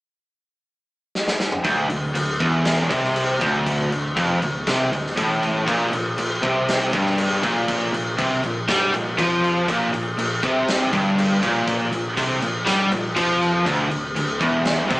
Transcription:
1.15 snare medium
1.28 snare medium
1.40 snare medium
1.52 mid tom medium
1.64 1.88 D1 loud
1.64 1.89 D2 loud
1.64 kick medium
1.64 crash medium
1.90 2.14 D1 medium
1.90 2.11 D2 medium
1.90 crash medium
2.15 2.39 D1 medium
2.15 2.36 D2 medium
2.15 crash medium
2.40 2.88 E1 medium
2.40 2.90 E2 medium
2.40 kick loud
2.40 crash medium
2.65 snare loud
2.65 crash medium
2.90 3.38 C2 medium
2.90 3.40 C3 loud
2.90 kick loud
2.90 crash medium
3.04 snare soft
3.16 crash medium
3.41 3.89 D1 medium
3.41 3.91 D2 medium
3.41 kick loud
3.41 crash medium
3.66 kick medium
3.66 crash medium
3.92 4.16 D1 medium
3.92 4.13 D2 medium
3.92 crash medium
4.17 4.40 F1 medium
4.17 4.42 F2 loud
4.17 kick loud
4.17 crash medium
4.42 4.66 D1 medium
4.42 4.63 D2 medium
4.42 crash medium
4.67 4.90 C2 medium
4.67 4.92 C3 loud
4.67 kick loud
4.67 snare loud
4.67 crash medium
4.92 5.16 D1 medium
4.92 5.13 D2 medium
4.92 crash medium
5.07 snare soft
5.17 5.65 A1 medium
5.17 5.66 A2 loud
5.17 kick loud
5.17 crash medium
5.43 crash medium
5.67 5.91 A#1 loud
5.67 5.91 A#2 loud
5.67 kick loud
5.67 crash medium
5.93 6.17 A#1 medium
5.93 6.13 A#2 medium
5.93 crash medium
6.18 6.41 A#1 medium
6.18 6.38 A#2 medium
6.18 crash medium
6.43 6.90 C2 medium
6.43 6.93 C3 loud
6.43 kick loud
6.43 crash medium
6.68 snare loud
6.68 crash medium
6.93 7.40 G1 medium
6.93 7.44 G2 loud
6.93 kick loud
6.93 crash medium
7.06 snare soft
7.18 crash medium
7.43 7.90 A#1 medium
7.43 7.93 A#2 medium
7.43 kick loud
7.43 crash medium
7.68 kick medium
7.68 crash medium
7.94 8.17 A#1 medium
7.94 8.14 A#2 medium
7.94 crash medium
8.19 8.42 C2 medium
8.19 8.44 C3 loud
8.19 kick loud
8.19 crash medium
8.44 8.68 A#1 medium
8.44 8.64 A#2 medium
8.44 crash medium
8.68 8.92 G2 medium
8.68 8.93 G3 loud
8.68 kick loud
8.68 snare loud
8.68 crash medium
8.94 9.18 A#1 medium
8.94 9.14 A#2 medium
8.94 crash medium
9.19 9.65 F2 medium
9.19 9.68 F3 loud
9.19 kick loud
9.19 crash medium
9.44 crash medium
9.68 9.92 A#1 medium
9.68 9.93 A#2 loud
9.68 kick medium
9.68 crash medium
9.94 10.17 A#1 medium
9.94 10.14 A#2 medium
9.94 crash medium
10.17 10.41 A#1 medium
10.17 10.39 A#2 medium
10.17 crash medium
10.43 10.90 C2 medium
10.43 10.93 C3 medium
10.43 kick loud
10.43 crash medium
10.68 snare loud
10.68 crash medium
10.93 11.39 G1 medium
10.93 11.42 G2 medium
10.93 kick loud
10.93 crash medium
11.18 crash medium
11.43 11.89 A#1 medium
11.43 11.92 A#2 loud
11.43 kick loud
11.43 crash medium
11.67 kick medium
11.67 crash medium
11.92 12.15 A#1 medium
11.92 12.13 A#2 medium
11.92 crash medium
12.17 12.41 C2 medium
12.17 12.42 C3 loud
12.17 kick loud
12.17 crash medium
12.42 12.65 A#1 medium
12.42 12.63 A#2 medium
12.42 crash medium
12.67 12.90 G2 medium
12.67 12.91 G3 loud
12.67 kick loud
12.67 snare loud
12.67 crash medium
12.92 13.15 A#1 medium
12.92 13.12 A#2 medium
12.92 crash medium
13.17 13.63 F2 medium
13.17 13.66 F3 medium
13.17 kick loud
13.17 crash medium
13.42 crash medium
13.66 13.90 D1 loud
13.66 13.90 D2 loud
13.66 kick medium
13.66 crash medium
13.91 14.15 D1 medium
13.91 14.11 D2 medium
13.91 crash medium
14.15 14.40 D1 medium
14.15 14.36 D2 medium
14.15 crash medium
14.40 14.87 E1 medium
14.40 14.91 E2 loud
14.40 kick loud
14.40 crash medium
14.65 snare loud
14.65 crash medium
14.90 15.00 C2 medium
14.90 15.00 C3 loud
14.90 kick loud
14.90 crash medium

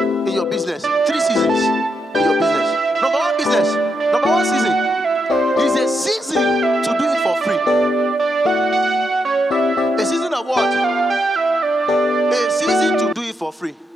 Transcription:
0.00 0.62 A3 medium
0.00 0.62 C4 medium
0.00 0.62 E4 medium
0.00 0.62 G4 medium
0.00 0.62 B4 medium
0.84 1.11 D5 medium
1.10 1.49 E5 medium
1.35 1.80 A3 medium
1.35 1.80 C4 medium
1.35 1.80 E4 medium
1.35 1.80 G4 medium
1.35 1.80 B4 medium
1.49 1.86 A5 loud
2.14 2.74 A3 medium
2.14 2.74 D4 medium
2.14 2.74 G4 medium
2.14 2.74 B4 medium
2.14 2.39 G5 loud
2.42 2.90 E5 loud
2.95 3.23 E5 loud
3.21 3.99 D5 loud
3.45 3.90 A3 medium
3.45 3.91 D4 medium
3.45 3.91 G4 medium
3.45 3.91 B4 medium
4.00 4.24 D5 medium
4.25 4.85 A3 medium
4.25 4.85 E4 medium
4.25 4.85 F#4 medium
4.25 4.85 D5 medium
4.25 4.50 F#5 loud
4.51 5.06 F#5 loud
5.04 5.33 E5 loud
5.30 5.51 C4 medium
5.30 5.51 E4 medium
5.30 5.51 G4 medium
5.30 6.10 C5 medium
5.30 5.52 D5 medium
5.56 6.01 C4 medium
5.56 6.01 E4 medium
5.56 6.01 G4 medium
5.56 6.02 D5 medium
6.35 6.95 B3 medium
6.35 6.95 G4 medium
6.35 6.95 A4 medium
6.35 6.95 D5 medium
6.35 6.64 G5 loud
6.63 7.14 E5 loud
7.15 7.39 E5 loud
7.41 8.16 D5 medium
7.67 8.12 B3 medium
7.67 8.12 G4 medium
7.67 8.12 A4 medium
7.67 8.12 D5 medium
8.20 8.47 D5 medium
8.45 9.05 A3 medium
8.45 9.05 E4 medium
8.45 9.06 F#4 medium
8.45 9.06 D5 medium
8.45 8.72 F#5 loud
8.73 9.21 F#5 loud
9.25 9.50 C#5 medium
9.50 9.72 C4 medium
9.50 9.72 E4 medium
9.50 9.72 G4 medium
9.50 9.72 D5 medium
9.50 10.26 E5 medium
9.77 10.22 C4 medium
9.77 10.22 E4 medium
9.77 10.22 G4 medium
9.77 10.22 D5 medium
10.56 11.16 B3 medium
10.56 11.16 G4 medium
10.56 11.16 A4 medium
10.56 11.16 D5 medium
10.56 10.85 G5 loud
10.84 11.09 F5 loud
11.10 11.37 G5 loud
11.36 11.64 E5 loud
11.62 12.69 D5 loud
11.88 12.33 B3 medium
11.88 12.33 G4 medium
11.88 12.33 A4 medium
11.88 12.33 D5 medium
12.67 13.13 A3 medium
12.67 13.13 E4 medium
12.67 13.13 F#4 medium
12.67 13.13 D5 medium
12.67 12.96 F#5 loud
12.94 13.13 D5 loud

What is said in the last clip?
in your business. Three seasons in your business. Number one business. Number one season is a season to do it for free. A season of what? a season to do it for free.